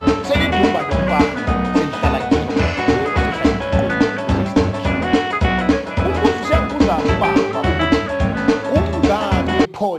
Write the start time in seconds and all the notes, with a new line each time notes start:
Already playing: E2 A4
0.06 E3 G3 C#4 E4 C#5 E5 A5, kick, snare, closed hi-hat
0.23 G3 C#4 E4 C#5 E5 F#5, muted upright bass stroke, closed hi-hat
0.33 E1 E2 B2 E3 G#3 D4 E4 B4 E5 G#5, kick, closed hi-hat
0.51 E3 G#3 D4 E4 F#4 B4 E5 F#5, snare, closed hi-hat
0.63 E3 G#3 D4 B4 E5 B5, snare, closed hi-hat
0.80 E3 G#3 D4 E4 G#4 B4 E5 F#5, muted upright bass stroke, closed hi-hat
0.90 B1 E2 B2 E3 G#3 C#4 D4 E4 B4 E5 G#5, kick, snare, closed hi-hat
1.07 E3 G#3 D4 E4 B4 E5 G#5, closed hi-hat
1.19 E3 G#3 E4 B4 E5 G#5, kick, snare, closed hi-hat
1.34 E3 G#3 B3 D4 E4 B4 E5 G#5, muted upright bass stroke, snare, closed hi-hat
1.46 B1 B2 D#3 A3 B3 D#4 F#4 B4 D#5 F#5, kick, closed hi-hat
1.64 A3 B3 F#4 B4 D#5 F#5, closed hi-hat
1.74 D#3 A3 B3 F#4 B4 D#5 A5, snare, closed hi-hat
1.92 A3 B3 F#4 B4 D#5 G#5, muted upright bass stroke, closed hi-hat
2.02 C#2 B2 D#3 A3 B3 F#4 B4 D#5 A5, kick, snare, closed hi-hat
2.18 A3 B3 F#4 B4 D#5 F#5 G#5, muted upright bass stroke, closed hi-hat
2.30 D#2 D#3 A3 B3 F#4 B4 D#5 F#5 G#5, kick, snare, closed hi-hat
2.48 A3 B3 F#4 B4 D#5 G#5, muted upright bass stroke, snare
2.56 E2 B2 E3 G#3 B4 E5 G#5, kick, snare, crash
2.60 D4 E4
2.76 E3 G#3 D4 E4 F#4 B4 E5 G#5, muted upright bass stroke, snare, closed hi-hat
2.86 D2 E3 G#3 D4 B4 E5 G#5, snare, closed hi-hat
3.05 E3 G#3 D4 E4 G#4 B4 E5 G#5, muted upright bass stroke, closed hi-hat
3.15 C#2 E2 B2 E3 G#3 D4 E4 F#4 B4 E5 G#5, kick, closed hi-hat
3.32 E3 G#3 D4 E4 B4 E5 G#5, muted upright bass stroke, closed hi-hat
3.44 B1 E3 G#3 D4 E4 B4 E5 F#5, kick, snare, closed hi-hat
3.60 G#3 C#4 D4 E4 B4 E5 G#5, muted upright bass stroke, closed hi-hat
3.64 E3
3.72 A1 A2 E3 G3 C#4 E4 C#5 E5 A5, kick, closed hi-hat
3.89 G3 B3 C#4 E4 C#5 E5 A5, closed hi-hat
4.00 E3 G3 C#4 E4 C#5 E5 A5, snare, closed hi-hat
4.17 G3 C#4 E4 C#5 E5 A5, muted upright bass stroke, closed hi-hat
4.28 G1 A2 E3 G3 C#4 E4 C#5 E5 A5, kick, closed hi-hat
4.45 C#4 E4 C#5 E5 G5, closed hi-hat
4.49 G3
4.56 F#1 G3 C#4 E4 C#5 E5 A5, kick, snare, closed hi-hat
4.73 G3 C#4 E4 C#5 E5 A5, snare, closed hi-hat
4.83 E1 E2 B2 E3 G#3 D4 E4 B4 E5 G#5, kick, closed hi-hat
5.00 E3 G#3 D4 E4 F#4 B4 E5 G#5, closed hi-hat
5.12 E3 G#3 B4 E5 G#5, snare, closed hi-hat
5.30 E3 G#3 D4 E4 G#4 B4 E5 G#5, muted upright bass stroke, closed hi-hat
5.40 B1 E2 B2 E3 G#3 D4 E4 F#4 B4 E5 G#5, kick, closed hi-hat
5.57 E3 G#3 D4 E4 B4 E5 F#5, closed hi-hat
5.69 E3 G#3 C#4 B4 E5 G#5, kick, snare, closed hi-hat
5.85 E3 G#3 D4 E4 B4 E5 G#5, muted upright bass stroke, closed hi-hat
5.90 D4
5.96 E1 E2 B2 E3 G#3 D4 E4 B4 E5 G#5, kick, closed hi-hat
6.13 E3 G#3 D4 E4 F#4 B4 E5 G#5, snare, closed hi-hat
6.25 E3 G#3 B4 E5 G#5, snare, closed hi-hat
6.41 E3 G#3 D4 E4 G#4 B4 E5 G#5, muted upright bass stroke, closed hi-hat
6.52 C#2 E2 B2 E3 G#3 D4 E4 B4 E5 G#5, kick, closed hi-hat
6.69 E3 G#3 D4 E4 B4 E5 G#5, muted upright bass stroke, closed hi-hat
6.80 B1 E3 G#3 D4 E4 B4 E5 G#5, kick, snare, closed hi-hat
6.97 E3 G#3 D4 E4 B4 E5 G#5, muted upright bass stroke, snare
7.05 A1 E4 C#5, kick, snare, closed hi-hat
7.09 A2 E3 G3 C#4 E4 E5 A5
7.23 C#4 E4 G4 C#5 E5 A5, closed hi-hat
7.28 G3
7.36 E3 G3 C#4 C#5 E5 G5, snare, closed hi-hat
7.52 C#4 E4 A4 C#5 E5 A5, muted upright bass stroke, closed hi-hat
7.56 G3
7.63 E2 A2 E3 G3 C#4 E4 F#4 C#5 E5 F#5, kick, snare, closed hi-hat
7.79 C#4 E4 C#5 E5 B5, closed hi-hat
7.83 G3
7.91 E3 G3 C#4 E4 C#5 E5 A5, kick, snare, closed hi-hat
8.07 C#4 E4 C#5 E5 A5, muted upright bass stroke, closed hi-hat
8.12 G3
8.19 A1 A2 E3 G3 C#4 E4 C#5 E5 G5, kick, closed hi-hat
8.34 B3 E4 C#5 E5 A5, snare, closed hi-hat
8.38 G3 C#4
8.46 E3 G3 C#4 E4 C#5 E5 A5, snare, closed hi-hat
8.62 G3 C#4 E4 C#5 E5 A5, muted upright bass stroke, closed hi-hat
8.74 E2 A2 E3 G3 C#4 E4 C#5 E5 A5, kick, closed hi-hat
8.90 G3 C#4 E4 C#5 E5 A5, closed hi-hat
9.02 E3 G3 C#4 E4 C#5 E5 F#5, kick, snare, closed hi-hat
9.19 G3 C#4 E4 C#5 E5 A5, muted upright bass stroke, snare, closed hi-hat
9.31 E1 E2 B2 E3 G#3 D4 E4 B4 E5 G#5, kick, closed hi-hat
9.48 E3 G#3 D4 E4 F#4 B4 E5 G#5, closed hi-hat
9.59 E3 G#3 D4 B4 E5 G#5, snare, closed hi-hat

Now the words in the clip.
Selidumba lomfana selihlala kuyena lo osehlala emgaqweni ose street kid. Umbuzo usiyangibuza kubaba ukuthi kungani pho